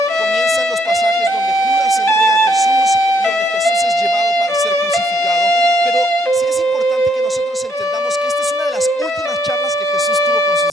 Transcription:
Already playing: D5
0.11 E5
0.88 F5
1.28 G5
2.07 A5
2.47 G5
3.24 E5
3.65 F5
4.51 D5
4.93 F5
6.27 C5
7.74 D5
8.75 C5
9.02 E5
9.25 D5

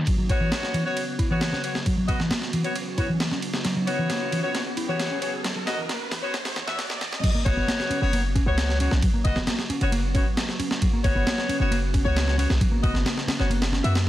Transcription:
0.07 C#3 F#3 B3 F#4, kick, ride, riser
0.18 F#3
0.29 B3 F#4 C#5, kick, ride
0.40 E3
0.51 A#3, snare, ride
0.63 snare
0.74 E3, ride
0.85 B3 F#4 C#5
0.97 ride
1.19 E4, kick, ride
1.30 E3 B3 F#4 C#5
1.41 snare, ride
1.52 C#4, snare
1.63 B3 F#4 C#5, ride
1.75 snare
1.86 F#3, kick, ride
1.97 F#3
2.08 B3 F#4 D#5, kick, ride
2.20 E3, snare
2.30 A#3, snare, ride
2.42 snare
2.53 E3, ride
2.64 B3 F#4 C#5, ride
2.76 ride
2.98 B3 E4 F#4 C#5, kick, ride
3.09 E3
3.20 snare, ride
3.31 C#4, snare
3.42 ride
3.54 snare
3.65 F#3, snare, ride
3.76 F#3
3.87 B3 F#4 C#5, ride
3.98 E3
4.10 A#3, snare, ride
4.32 E3, ride
4.43 B3 F#4 C#5
4.55 snare, ride
4.77 E4, ride
4.88 E3 B3 F#4 C#5
5.00 snare, ride
5.11 C#4
5.22 B3 F#4 C#5, ride
5.44 F#3, snare, ride
5.56 F#3
5.66 B3 F#4 D#5, snare, ride
5.78 E3
5.89 A#3, snare, ride
6.11 E3, snare, ride
6.22 B3 F#4 C#5
6.34 snare, ride
6.45 snare, ride
6.56 E3, snare
6.67 E3 B3 F#4 E5, snare, ride
6.79 snare, ride
6.90 A#3, snare
7.01 E3, snare, ride
7.12 C#4, snare
7.23 C#3 F#3 B3 F#4, kick, crash, ride
7.34 A#3
7.45 F#1 B3 F#4 C#5, kick, ride
7.57 F#1 B3
7.68 A#3, snare, ride
7.80 snare
7.90 C#4, ride
8.01 F#1 B3 F#4 C#5
8.13 A#3, ride
8.35 C#4, kick, ride
8.46 C#2 B3 F#4 C#5
8.58 snare, ride
8.69 snare
8.80 B3 C#4 F#4 C#5, ride
8.91 B1, snare
9.02 F#3, kick, ride
9.14 A#3
9.25 F#1 B3 F#4 D#5, kick, ride
9.36 F#1 B3, snare
9.47 A#3, snare, ride
9.59 snare
9.70 C#4, ride
9.81 F#1 B3 F#4 C#5, ride
9.92 A#3, ride
10.14 B3 C#4 F#4 C#5, kick, ride
10.37 snare, ride
10.49 snare
10.59 C#4, ride
10.71 snare
10.82 F#3, kick, ride
10.93 A#3
11.04 F#1 B3 F#4 C#5, kick, ride
11.15 F#1 B3
11.27 A#3, snare, ride
11.38 snare
11.49 C#4, ride
11.60 F#1 B3 F#4 C#5
11.71 A#3, ride
11.94 C#4, kick, ride
12.05 C#2 B3 F#4 C#5
12.17 snare, ride
12.28 snare
12.38 B3 C#4 F#4 C#5, ride
12.50 B1, snare
12.60 F#3, kick, ride
12.71 A#3
12.83 F#1 B3 F#4 D#5, kick, ride
12.93 F#1 B3, snare
13.05 A#3, snare, ride
13.18 snare
13.27 C#4, snare, ride
13.39 F#1 B3 F#4 C#5, snare
13.50 A#3, ride
13.62 snare, ride
13.72 C#4, snare
13.84 F#2 B3 F#4 E5, ride
13.95 snare, ride

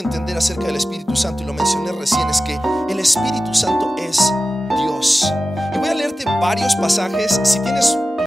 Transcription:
Already playing: A#4 F5
0.05 D2
0.56 G3 A#3 F4
1.08 D2
1.59 G3 A#3 F4 A#5
2.12 D2 F#5 C6
2.64 C4 D4 D#4 F#4 A#5
3.16 A1 F#5 A5
3.67 C4 D4 D#4 F#4 A5
4.18 C2 D#5 A#5
4.70 A#3 C4 D#4 A5
5.22 G1 D#5 G5
5.57 G5
5.72 A#3 C4 D#4 G5
6.26 G2 G3 F5 A5
6.61 G5
6.78 G3 A#3 F4
7.14 D#5
7.31 C2 A#4 D#5
7.66 F5
7.82 A#3 C4 D#4
8.18 D#5

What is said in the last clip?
entender acerca del Espíritu Santo, y lo mencioné recién, es que el Espíritu Santo es Dios. Y voy a leerte varios pasajes. Si tienes tu